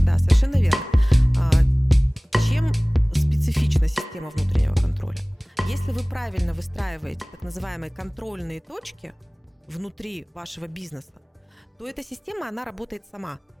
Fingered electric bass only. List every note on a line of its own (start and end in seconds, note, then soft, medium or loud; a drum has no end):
0.00 0.26 F1 medium
0.54 0.70 F1 medium
1.12 1.48 B1 medium
1.53 2.08 C2 medium
2.16 muted fingered electric bass stroke soft
2.35 3.05 A1 medium
3.15 3.51 D2 medium
3.56 3.75 D2 medium
4.37 4.77 F#1 medium
4.77 5.32 G1 medium
5.40 muted fingered electric bass stroke soft
5.59 6.30 F#1 medium
6.39 6.74 F1 medium
7.02 7.18 F1 medium
7.61 7.96 B1 medium
8.01 8.56 C2 medium
8.64 muted fingered electric bass stroke soft
8.83 9.54 A1 medium
9.64 9.99 D2 medium
10.27 10.42 D2 medium
10.86 11.21 C2 medium